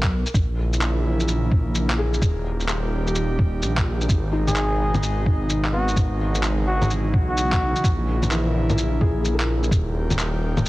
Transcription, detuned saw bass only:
Already playing: B1
0.34 A#1
1.52 A#1
1.67 A#1
2.22 D#1
3.39 D#1
3.62 A#1
3.86 A#1
4.09 G#1
5.97 G#1
7.14 B1
7.84 A#1
9.01 A#1
9.16 A#1
9.72 D#1

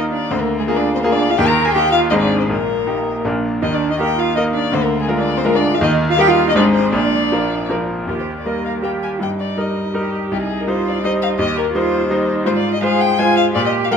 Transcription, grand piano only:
Already playing: D#2 D#3 A#3 D#4 A#4
0.31 D2 D3
0.67 A#3 F4 G#4
1.04 A#3 F4 G#4
1.38 D#2 D#3
1.75 A#3 D#4 G4
2.11 G#1 G#2 C4 D#4 G#4
2.49 A#1 A#2
2.87 A#3 D#4 G4
3.25 A#1 A#2 A#3 D4 A#4
3.62 D#2 D#3
3.99 A#3 D#4 A#4
4.37 A#3 D#4 A#4
4.72 D2 D3
5.08 G#3 F4 A#4
5.45 G#3 F4 A#4
5.81 D#2 D#3
6.18 G3 D#4 A#4
6.55 G#1 G#2 G#3 D#4 C5
6.93 A#1 A#2
7.32 F3 A#3 A#4
7.70 F3 A#3 A#4
8.07 D#2
8.45 G3 A#3 A#4
8.82 G3 A#3 A#4
9.20 G2
9.57 G3 D#4 A#4
9.94 G3 D#4 A#4
10.31 C2
10.67 G3 D#4 C5
11.04 G3 D#4 C5
11.39 D#2
11.75 G3 D#4 C5
12.10 G3 D#4 C5
12.46 G#2
12.82 G#3 F4 C5
13.19 G#3 F4 C5
13.55 A#2
13.91 G#3 F4 A#4

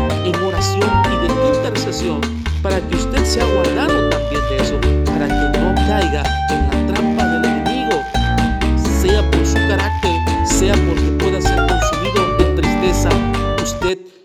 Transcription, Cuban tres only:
0.10 D#5
0.34 D5
0.57 G4
0.81 A#4
1.05 D5
1.29 C5
3.41 C5
3.89 D5
4.35 D5
5.30 F#5
5.77 G5
6.25 G5
7.18 F#5
7.66 G5
8.14 G5
9.09 G#5
9.56 A5
10.04 A5
11.45 G5
11.57 F5
11.70 F#5
11.82 D#5
11.93 D5
12.05 C5
12.17 D5
12.64 D4
13.11 G4
13.35 D5
13.82 A#4

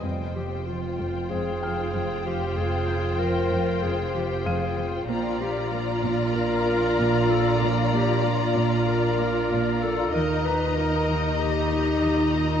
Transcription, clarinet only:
0.35 G4
0.67 F4
1.30 G#4
2.26 G4
2.57 G#4
3.19 A#4
3.83 G#4
4.14 G4
4.45 G#4
5.41 G4
5.72 F4
6.36 A#4
7.30 A4
7.93 G4
8.25 F4
8.88 A#4
9.83 A4
10.14 A#4
10.45 B4
10.76 A#4
11.39 G4
12.35 D#4

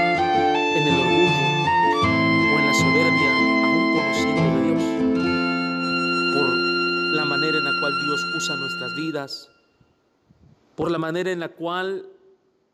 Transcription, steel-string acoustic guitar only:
Already playing: D3 F3 D4 F4 A4
0.15 F3 D4 F4 A4
0.34 D4 F4 A4
0.89 F3 D4 F4
0.93 A4
1.07 D4 F4 A4
1.27 D3 F3 D4 F4 A4
1.64 F3 D4 F4 A4
1.83 D4 F4 A4
2.01 A2 E3 A3 C4 E4 A4
2.39 A3 C4 E4
2.43 A4
2.78 A2 E3 A3 C4 E4 A4
3.17 A3 C4 E4 A4
3.36 A3 C4 E4 A4
3.95 A3 C4 E4 A4
4.16 A3 C4 E4 A4
4.36 A2 E3 A3 C4 E4 A4
4.76 A3 C4 E4 A4
4.97 A3 C4 E4 A4
5.15 F3
5.20 C4 F4
5.26 A4

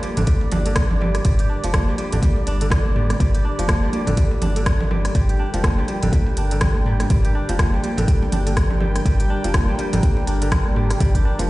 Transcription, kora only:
Already playing: D3 F3 D4 G4
0.03 G3
0.17 D3
0.27 G3
0.52 D4
0.66 D3
1.01 G3
1.25 G3
1.40 G4
1.49 D4
1.64 F3
1.88 G3
1.98 G3
2.13 D3
2.23 G3
2.47 D4
2.62 D3
2.96 G3
3.20 G3
3.34 G4
3.45 D4
3.59 F3
3.83 G3
3.93 G3
4.07 D3
4.17 G3
4.42 D4
4.56 D3
4.91 G3
5.15 G3
5.29 G4
5.39 D4
5.54 F3
5.78 G3
5.88 G3
6.03 D3
6.13 G3
6.37 D4
6.52 D3
6.86 G3
7.10 G3
7.25 G4
7.35 D4
7.49 F3
7.73 G3
7.84 G3
7.98 D3
8.08 G3
8.32 D4
8.47 D3
8.81 G3
9.06 G3
9.20 G4
9.30 D4
9.44 F3
9.69 G3
9.79 G3
9.93 D3
10.03 G3
10.27 D4
10.42 D3
10.76 G3
11.00 G3
11.15 G4
11.25 D4
11.39 F3

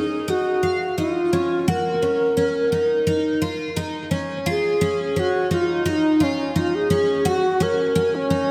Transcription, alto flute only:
Already playing: G#4
0.30 F#4
0.99 F4
1.69 A#4
4.50 G#4
5.19 F#4
5.54 F4
5.88 D#4
6.23 C#4
6.57 F4
6.75 G#4
7.28 F#4
7.62 A#4
8.15 C#4

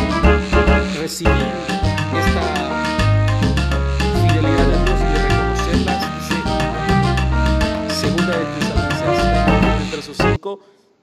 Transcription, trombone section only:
Already playing: D#4
0.12 E4
0.25 D4 F4 G#4
0.54 D4 F4 G#4
0.69 D4 F4 G#4
1.26 C#4 F4 G#4
1.83 D#4
2.13 G4
2.41 F4
2.57 D#4
4.16 F4
4.43 G#4
4.73 F4
4.86 G4
6.46 D#4
6.75 G4
7.04 F4
7.20 D#4
8.78 D4
8.93 D#4
9.07 F4
9.49 D#4 G4 A4
9.64 D#4 G4 A4
10.21 D#4 F#4 G#4

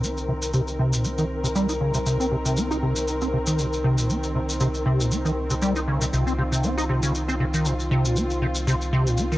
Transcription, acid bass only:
0.03 C4
0.28 C3
0.54 C3
0.79 C3
0.93 A#2
1.04 C4
1.18 D#3
1.44 C3
1.55 G3
1.69 D#4
1.81 C#3
1.94 C3
2.06 C3
2.20 C4
2.32 C3
2.45 C3
2.57 C4
2.71 D#4
2.83 C3
3.22 C4
3.33 C3
3.47 D#3
3.59 C3
3.84 C3
3.98 A#2
4.10 C4
4.35 C3
4.61 C3
4.86 C3
5.00 A#2
5.11 C4
5.25 D#3
5.50 C3
5.62 G3
5.76 D#4
5.88 C#3
6.01 C3
6.13 C3
6.27 C4
6.38 C3
6.52 C3
6.64 C4
6.78 D#4
6.89 C3
7.03 C#3
7.28 C4
7.40 C3
7.54 D#3
7.66 C3
7.91 C3
8.05 A#2
8.16 C4
8.42 C3
8.67 C3
8.93 C3
9.06 A#2
9.18 C4
9.32 D#3

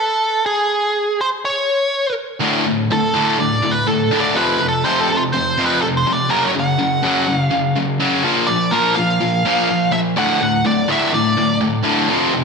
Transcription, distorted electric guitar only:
2.40 D2 A2 D3
2.66 D2 A2
2.91 D2 A2
3.14 D2 A2 D3
3.39 D2 A2
3.62 D2 A2
3.86 D2 A2
4.11 D2 A2 D3
4.35 F2 C3 F3
4.60 F2 C3
4.85 F2 C3 F3
5.09 F2 C3
5.33 F2 C3
5.57 F2 C3 F3
5.83 F2 C3
6.06 F2 C3
6.30 F#2 C#3 F#3
6.55 F#2 C#3
6.79 F#2 C#3
7.03 F#2 C#3 F#3
7.27 F#2 C#3
7.51 F#2 C#3
7.76 F#2 C#3
8.00 F#2 C#3 F#3
8.24 A#2 F3 A#3
8.49 A#2 F3
8.72 A#2 F3 A#3
8.97 A#2 F3
9.21 A#2 F3
9.45 A#2 F3 A#3
9.69 A#2 F3
9.91 A#2 F3
10.16 D2 A2 D3
10.41 D2 A2
10.65 D2 A2
10.88 D2 A2 D3
11.13 D2 A2
11.37 D2 A2
11.61 D2 A2
11.83 D2 A2 D3
12.09 F2 C3 F3
12.33 F2 C3

